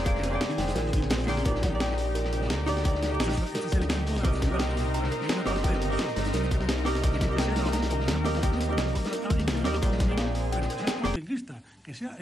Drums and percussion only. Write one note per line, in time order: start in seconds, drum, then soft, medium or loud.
0.06 kick loud
0.06 closed hi-hat medium
0.15 snare soft
0.23 snare medium
0.23 closed hi-hat medium
0.41 snare loud
0.41 closed hi-hat medium
0.50 snare soft
0.50 closed hi-hat soft
0.58 snare loud
0.58 closed hi-hat medium
0.58 open hi-hat medium
0.68 snare loud
0.68 closed hi-hat medium
0.76 snare loud
0.76 closed hi-hat medium
0.85 snare soft
0.93 kick loud
0.93 closed hi-hat medium
1.02 snare medium
1.10 snare loud
1.10 closed hi-hat medium
1.20 closed hi-hat soft
1.28 closed hi-hat medium
1.28 open hi-hat medium
1.37 snare medium
1.37 closed hi-hat soft
1.45 kick loud
1.45 closed hi-hat medium
1.55 snare medium
1.63 kick loud
1.63 snare soft
1.63 snare medium
1.63 closed hi-hat medium
1.80 snare loud
1.80 closed hi-hat medium
1.91 snare medium
1.98 closed hi-hat medium
1.98 open hi-hat medium
2.15 closed hi-hat medium
2.25 snare soft
2.33 closed hi-hat medium
2.42 snare medium
2.50 snare loud
2.50 closed hi-hat medium
2.67 closed hi-hat medium
2.67 open hi-hat medium
2.77 snare medium
2.85 kick loud
2.85 closed hi-hat medium
2.94 snare soft
3.03 snare loud
3.03 snare soft
3.03 closed hi-hat medium
3.20 snare loud
3.20 closed hi-hat medium
3.29 snare soft
3.29 snare loud
3.29 closed hi-hat medium
3.37 kick medium
3.37 open hi-hat medium
3.46 closed hi-hat medium
3.55 snare loud
3.55 closed hi-hat medium
3.72 kick loud
3.72 closed hi-hat medium
3.82 snare soft
3.82 closed hi-hat soft
3.89 snare loud
3.89 closed hi-hat medium
3.99 closed hi-hat soft
4.07 closed hi-hat medium
4.07 open hi-hat medium
4.16 snare medium
4.16 closed hi-hat soft
4.25 kick loud
4.25 closed hi-hat medium
4.34 snare medium
4.42 kick loud
4.42 snare medium
4.42 snare soft
4.42 closed hi-hat medium
4.59 snare loud
4.59 closed hi-hat loud
4.59 closed hi-hat medium
4.68 snare soft
4.77 closed hi-hat medium
4.77 open hi-hat medium
4.94 closed hi-hat medium
5.04 snare soft
5.11 closed hi-hat medium
5.21 snare medium
5.29 snare loud
5.29 closed hi-hat medium
5.47 closed hi-hat medium
5.47 open hi-hat medium
5.56 snare soft
5.56 snare medium
5.64 kick loud
5.64 closed hi-hat medium
5.73 snare soft
5.82 snare soft
5.82 closed hi-hat medium
5.99 snare loud
5.99 closed hi-hat medium
6.08 snare soft
6.08 closed hi-hat soft
6.16 snare loud
6.16 closed hi-hat medium
6.16 open hi-hat medium
6.25 snare medium
6.25 closed hi-hat medium
6.34 snare loud
6.34 closed hi-hat loud
6.34 closed hi-hat medium
6.43 snare soft
6.51 kick loud
6.51 closed hi-hat medium
6.61 snare soft
6.69 snare loud
6.69 closed hi-hat medium
6.78 closed hi-hat soft
6.86 closed hi-hat medium
6.86 open hi-hat medium
6.95 snare medium
6.95 closed hi-hat soft
7.04 kick loud
7.04 closed hi-hat loud
7.04 closed hi-hat medium
7.12 snare medium
7.21 kick loud
7.21 snare medium
7.21 snare soft
7.21 closed hi-hat medium
7.38 snare loud
7.38 closed hi-hat medium
7.48 snare medium
7.56 snare loud
7.56 closed hi-hat medium
7.56 open hi-hat medium
7.65 snare loud
7.65 closed hi-hat medium
7.72 snare loud
7.72 closed hi-hat medium
7.72 closed hi-hat loud
7.82 snare loud
7.82 snare soft
7.82 closed hi-hat medium
7.90 closed hi-hat medium
8.00 snare medium
8.08 snare loud
8.08 closed hi-hat loud
8.25 closed hi-hat medium
8.25 open hi-hat medium
8.35 snare soft
8.35 snare medium
8.43 kick loud
8.43 closed hi-hat medium
8.43 closed hi-hat loud
8.52 snare medium
8.61 snare soft
8.61 closed hi-hat medium
8.77 snare loud
8.77 closed hi-hat medium
8.77 closed hi-hat loud
8.87 snare soft
8.87 closed hi-hat soft
8.95 kick medium
8.95 closed hi-hat medium
8.95 open hi-hat medium
9.05 snare loud
9.05 closed hi-hat soft
9.05 closed hi-hat medium
9.13 closed hi-hat loud
9.13 closed hi-hat medium
9.22 closed hi-hat soft
9.30 kick loud
9.30 closed hi-hat medium
9.40 snare soft
9.40 closed hi-hat soft
9.48 snare loud
9.48 closed hi-hat loud
9.48 closed hi-hat medium
9.57 closed hi-hat soft
9.65 snare medium
9.65 closed hi-hat medium
9.65 open hi-hat medium
9.74 snare medium
9.74 closed hi-hat soft
9.82 kick loud
9.82 closed hi-hat medium
9.82 closed hi-hat loud
9.91 snare medium
10.00 kick loud
10.00 snare soft
10.00 closed hi-hat medium
10.18 snare loud
10.18 closed hi-hat medium
10.18 closed hi-hat loud
10.26 snare soft
10.35 closed hi-hat medium
10.35 open hi-hat medium
10.53 closed hi-hat loud
10.53 closed hi-hat medium
10.62 snare soft
10.70 closed hi-hat medium
10.79 snare soft
10.87 snare loud
10.87 closed hi-hat medium
10.87 closed hi-hat loud
11.05 closed hi-hat medium
11.05 open hi-hat medium